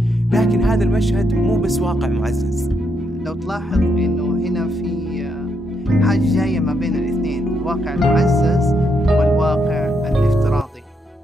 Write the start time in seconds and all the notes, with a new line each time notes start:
Already playing: A#1
0.32 G#3 A#3 C#4 F4
0.62 A1
1.32 C#4 D#4
1.36 F4
1.65 C#2
2.70 E2
3.71 F#3 A#3
3.75 D#2 C#4
3.82 F4
5.86 G#1 F#3 A#3
5.90 C4 D#4
6.95 F4
7.47 F#4
7.96 C#2 F3 G#3
8.02 C3 G#4 F5
8.07 D#4
9.04 D2 D#5
9.10 G#4
10.11 G#1
10.15 F4 C#5